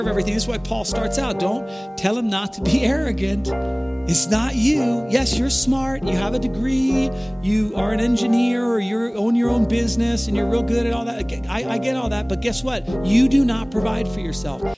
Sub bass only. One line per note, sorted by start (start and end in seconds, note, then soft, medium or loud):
0.05 0.80 F#1 loud
0.91 1.28 G1 loud
2.62 4.10 C2 loud
4.33 4.71 A#1 medium
5.19 5.56 C2 loud
5.62 5.99 D#1 medium
6.04 6.79 F1 loud
6.90 7.65 F#1 loud
7.76 8.14 G1 medium
9.48 10.96 C2 loud
11.19 11.56 A#1 medium
12.05 12.42 C2 loud
12.48 12.85 D#1 medium
12.91 13.66 F1 loud
13.76 14.51 F#1 loud
14.62 14.74 G1 medium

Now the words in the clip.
of everything, this is why Paul starts out. Don't tell him not to be arrogant. It's not you. Yes, you're smart. You have a degree. You are an engineer or you own your own business and you're real good at all that. I, I get all that. But guess what? You do not provide for yourself.